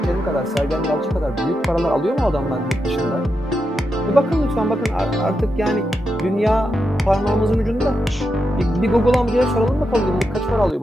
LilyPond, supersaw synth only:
\new Staff \with { instrumentName = "Supersaw synth" } { \time 4/4 \key d \dorian \tempo 4 = 112 <g a c'>1 | <a, f d'>1~ | <a, f d'>1 | <g a b>1~ |
<g a b>1 | }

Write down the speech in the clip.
Terim kadar, Sergen Yalçın kadar büyük paralar alıyor mu adamlar yurt dışında? Bir bakın lütfen bakın ar- artık yani dünya parmağımızın ucunda. Bir, bir Google amcaya soralım bakalım yıllık kaç para alıyor